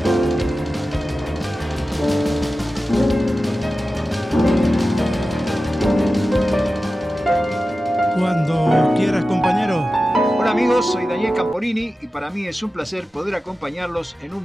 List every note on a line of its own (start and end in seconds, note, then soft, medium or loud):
0.04 2.93 D2 soft
0.04 1.97 D3 soft
0.04 2.94 C4 soft
0.04 2.94 F4 medium
1.99 2.93 D3 soft
1.99 2.94 A3 soft
1.99 2.95 D4 soft
2.89 4.34 A#2 soft
2.89 4.37 G#3 soft
2.96 4.39 C4 soft
2.96 4.41 C#4 medium
4.33 5.80 D#2 soft
4.33 5.81 A#2 soft
4.37 5.82 F3 soft
4.37 5.80 G3 soft
4.42 5.83 C4 soft
4.42 5.85 C#4 medium
5.81 8.70 G#2 soft
5.81 8.70 G3 soft
5.81 8.71 A#3 soft
5.81 8.72 C4 soft
5.86 8.72 D4 soft
6.32 6.37 C5 medium
6.53 7.28 D5 medium
7.26 8.67 C5 medium
7.26 7.97 F5 medium
7.99 8.73 F5 medium
8.66 11.53 B2 medium
8.66 10.13 A3 soft
8.71 10.16 C#4 soft
8.71 10.12 D#5 medium
8.71 9.39 F#5 medium
8.77 11.53 D#4 medium
9.44 9.89 G#5 medium
9.94 9.99 A5 medium
10.15 11.53 A3 soft
10.15 11.53 B3 soft
10.15 11.53 C#4 soft
10.15 11.53 D#5 medium
10.15 11.32 B5 medium
10.52 11.02 F4 soft
10.88 11.44 F#4 soft
11.23 11.53 A4 soft